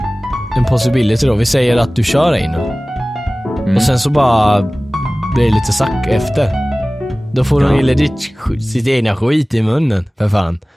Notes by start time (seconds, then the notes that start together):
0.00 G1 A5
0.23 B5
0.30 A1 C#6
0.40 G1
0.50 E1 A5
0.59 B1
0.64 E5
0.81 C#5
0.89 D2 D5
1.18 C#2
1.48 A1
1.68 C#3 F#3 B3 E4
1.77 E2
2.07 D2 C#3 F#3 B3 E4
2.37 F#2 F#5
2.56 F3 G#3 B3 C#4 E5, muted upright bass stroke
2.67 C#3 F5
2.88 F#5
2.96 B2 G#5
3.16 F5
3.26 A2 F#5
3.45 C#3 F#3 B3 E4 A4
3.56 G#2 C#5
3.77 F#5
3.85 F#2
4.03 muted upright bass stroke
4.14 E2 C#3 F#3 B3 E4
4.43 D#2 C#3 F#3 B3 D#4
4.73 C#2
4.94 C#6
5.03 G#1 C6
5.23 C#6
5.32 C2 A#5
5.53 A5
5.62 C#2 G#5
5.81 C#3 F#3 B3 E4 A5
5.91 B1 F#5
6.10 C#3 F#3 B3 F#4 D#5
6.20 G#1 E5
6.34 D5
6.43 E5
6.50 C#2 F#5
6.72 E5
6.80 B1 D5
7.00 F#4
7.10 A1
7.39 C2
7.69 D#2 E3 G#3 A#3 D#4
7.98 D3 G3 C4 E4
8.46 A2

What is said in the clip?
en possibility då. Vi säger att du kör anal. Mm. Och sen så bara blir det lite sack efter. Då får Ja. de ju legit sitt egna skit i munnen, för fan.